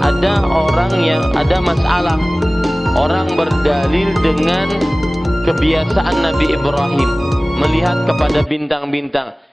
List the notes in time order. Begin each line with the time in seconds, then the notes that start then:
Already playing: A#2 C#3 F3 A#3 C#4 A#4
0.03 A#1 A#2 C#6 F6, kick, closed hi-hat
0.25 F2 C#3 D#6
0.36 C#2, kick, closed hi-hat
0.47 F3 C#6
0.68 A#2 A#3 A#5, kick, cross-stick, closed hi-hat
0.90 C#4 F6, closed hi-hat
1.12 A#2 D#6
1.23 A#1, kick, closed hi-hat
1.34 C#3 C#6, snare, closed hi-hat
1.44 C#2, kick
1.55 F3, closed hi-hat
1.66 snare, closed hi-hat
1.77 F1 F2 F3 D#4 A4 D#6, kick, closed hi-hat
1.99 D#1 D#3
2.10 F1, kick, closed hi-hat
2.20 F3 C6
2.31 F2
2.42 A1 A3 F6, kick, cross-stick, closed hi-hat
2.64 D#1 C4 A5, snare, closed hi-hat
2.86 F2 A#5, kick
2.97 closed hi-hat
3.08 D#3
3.29 F3 D#6, closed hi-hat
3.51 F1 F2 C6 F6, kick, closed hi-hat
3.73 F2 D#3 D#6
3.84 F1, kick, closed hi-hat
3.95 F3 C6
4.05 F#1
4.16 F1 A3 D#6, kick, cross-stick, closed hi-hat
4.38 C4 D#6, closed hi-hat
4.43 closed hi-hat
4.49 closed hi-hat
4.54 closed hi-hat
4.60 F2 C#6
4.71 closed hi-hat
4.81 D#3 C6, snare, closed hi-hat
4.92 F1, kick
5.03 F3, cross-stick, closed hi-hat
5.14 A1, closed hi-hat
5.25 A#1 A#2 F3 C#4 A#4 F6, kick, closed hi-hat
5.47 C#3 F3
5.57 A#1, kick, closed hi-hat
5.68 F3 C#6
5.79 A#2
5.90 A#1 A#3 F6, kick, cross-stick, closed hi-hat
6.12 C#4 A#5, snare, closed hi-hat
6.34 A#1 A#2 C6, kick
6.44 closed hi-hat
6.55 C#3
6.77 A#2 F3 D#6, closed hi-hat
6.99 A#1 A#2 C#6 F6, kick, closed hi-hat
7.21 F2 C#3 D#6
7.31 C#2, kick, closed hi-hat
7.42 F3 C#6
7.64 A#2 A#3 A#5, kick, cross-stick, closed hi-hat
7.86 C#4 F6, closed hi-hat
8.08 A#2 D#6
8.18 A#1, kick, closed hi-hat
8.29 C#3 C#6, snare, closed hi-hat
8.40 C#2, kick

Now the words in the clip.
ada orang yang ada masalah orang berdalil dengan kebiasaan Nabi Ibrahim melihat kepada bintang-bintang.